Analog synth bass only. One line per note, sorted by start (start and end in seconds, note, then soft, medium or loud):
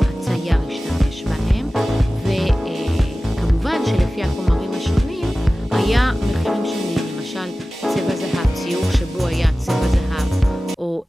0.27 0.36 B2 medium
0.52 0.61 A1 loud
0.89 0.98 E2 medium
1.26 1.35 A1 medium
1.39 1.70 A1 medium
1.76 1.85 A2 medium
1.88 2.20 A1 medium
2.25 2.34 A1 medium
2.38 2.46 E2 medium
2.87 2.96 E2 medium
3.24 3.33 A1 medium
3.37 3.68 A1 medium
3.86 3.95 A2 medium
3.99 4.08 A2 medium
4.23 4.32 C#2 medium
4.48 4.57 A1 loud
4.86 4.94 E2 medium
5.22 5.32 A1 medium
5.35 5.67 A1 medium
5.72 5.81 A2 medium
5.85 6.16 A1 medium
6.22 6.31 A1 medium
6.35 6.43 E2 medium
8.45 8.54 B1 loud
8.83 8.91 F#2 medium
9.19 9.28 B1 medium
9.32 9.63 B1 medium
9.69 9.78 B2 medium
9.81 10.13 B1 medium
10.18 10.28 B1 medium
10.31 10.40 F#2 medium